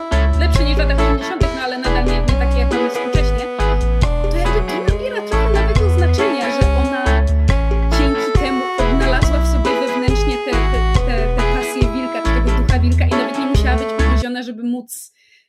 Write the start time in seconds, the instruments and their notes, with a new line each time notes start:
Already playing: tenor saxophone E4
0.11 sub bass C#2, clean electric guitar C#4 E4 A4, synth stab E4 A4 C#5, closed hi-hat
0.33 sub bass D2, closed hi-hat
0.54 sub bass A1, tenor saxophone C#4, kick, cross-stick, closed hi-hat
0.77 cowbell
0.98 clean electric guitar C#4 E4 A4, synth stab E4 A4 C#5, tenor saxophone A4, closed hi-hat
1.21 clean electric guitar C#4 E4 A4
1.41 tenor saxophone E4, kick, crash, cowbell
1.84 sub bass E1, clean electric guitar B3 E4 G#4, tenor saxophone D4, synth stab E4 G#4 B4, closed hi-hat
2.07 clean electric guitar B3 E4 G#4, closed hi-hat, cowbell
2.28 sub bass B1, tenor saxophone C#4, kick, cross-stick, closed hi-hat
2.51 closed hi-hat
2.71 clean electric guitar B3 E4 G#4, tenor saxophone B3, synth stab E4 G#4 B4, closed hi-hat, cowbell
2.94 tenor saxophone B3, clean electric guitar B3 E4 G#4, closed hi-hat
3.14 sub bass G#1, kick, closed hi-hat, cowbell
3.38 closed hi-hat
3.58 sub bass G#1, clean electric guitar B3 E4 G#4, synth stab E4 G#4 B4, closed hi-hat
3.81 sub bass A1, closed hi-hat
4.01 sub bass E1, tenor saxophone D4, kick, cross-stick, closed hi-hat
4.24 cowbell
4.45 tenor saxophone F#3, clean electric guitar B3 E4 G#4, synth stab E4 G#4 B4, closed hi-hat
4.68 clean electric guitar B3 E4 G#4
4.88 tenor saxophone G#3, kick, closed hi-hat, cowbell
5.32 sub bass A1, tenor saxophone A3, clean electric guitar C#4 E4 A4, synth stab E4 A4 C#5, closed hi-hat
5.54 clean electric guitar C#4 E4 A4, closed hi-hat, cowbell
5.75 sub bass E2, tenor saxophone B3, kick, cross-stick, closed hi-hat
5.98 closed hi-hat
6.18 clean electric guitar C#4 E4 A4, tenor saxophone C#4, synth stab E4 A4 C#5, closed hi-hat, cowbell
6.41 tenor saxophone C#4, clean electric guitar C#4 E4 A4, closed hi-hat
6.61 sub bass C#2, kick, closed hi-hat, cowbell
6.85 closed hi-hat
7.05 sub bass C#2, clean electric guitar C#4 E4 A4, synth stab E4 A4 C#5, closed hi-hat
7.27 sub bass D2, closed hi-hat
7.48 sub bass A1, tenor saxophone C#4, kick, cross-stick, closed hi-hat
7.71 cowbell
7.92 clean electric guitar C#4 E4 A4, synth stab E4 A4 C#5, tenor saxophone A4, closed hi-hat
8.15 clean electric guitar C#4 E4 A4
8.35 tenor saxophone F#4, kick, closed hi-hat, cowbell
8.78 sub bass E1, clean electric guitar B3 E4 G#4, synth stab E4 G#4 B4, tenor saxophone E4, closed hi-hat
9.01 clean electric guitar B3 E4 G#4, closed hi-hat, cowbell
9.22 sub bass B1, tenor saxophone E4, kick, cross-stick, closed hi-hat
9.45 closed hi-hat
9.65 clean electric guitar B3 E4 G#4, synth stab E4 G#4 B4, tenor saxophone B4, closed hi-hat, cowbell
9.87 clean electric guitar B3 E4 G#4, closed hi-hat
10.08 sub bass G#1, tenor saxophone G#4, kick, closed hi-hat, cowbell
10.31 closed hi-hat
10.51 sub bass G#1, clean electric guitar B3 E4 G#4, synth stab E4 G#4 B4, tenor saxophone F#4, closed hi-hat
10.74 sub bass A1, closed hi-hat
10.94 sub bass E1, tenor saxophone B3, kick, cross-stick, closed hi-hat
11.18 cowbell
11.38 clean electric guitar B3 E4 G#4, synth stab E4 G#4 B4, tenor saxophone G#4, closed hi-hat
11.61 clean electric guitar B3 E4 G#4
11.81 tenor saxophone E4, kick, closed hi-hat, cowbell
12.24 sub bass A1, clean electric guitar C#4 E4 A4, synth stab E4 A4 C#5, closed hi-hat
12.47 clean electric guitar C#4 E4 A4, closed hi-hat, cowbell
12.69 sub bass E2, kick, cross-stick, closed hi-hat
12.92 closed hi-hat
13.11 clean electric guitar C#4 E4 A4, tenor saxophone C#4, synth stab E4 A4 C#5, closed hi-hat, cowbell
13.34 clean electric guitar C#4 E4 A4, closed hi-hat
13.54 sub bass C#2, tenor saxophone A3, kick, closed hi-hat, cowbell
13.78 closed hi-hat
13.98 sub bass C#2, clean electric guitar C#4 E4 A4, synth stab E4 A4 C#5, closed hi-hat